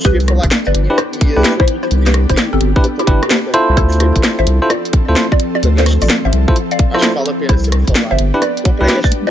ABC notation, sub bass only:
X:1
M:4/4
L:1/16
Q:"Swing 16ths" 1/4=129
K:C
V:1 name="Sub bass" clef=bass
C,,3 G,,, z G,,, G,,, z4 C,, z4 | C,,3 G,,, z G,,, G,,, z3 G,,, z4 C,, | D,,3 A,,, z A,,, C,, z4 D,, z4 | D,,3 A,,, z A,,, C,, z8 z |
C,,3 G,,, z G,,, G,,, z4 C,, z4 |]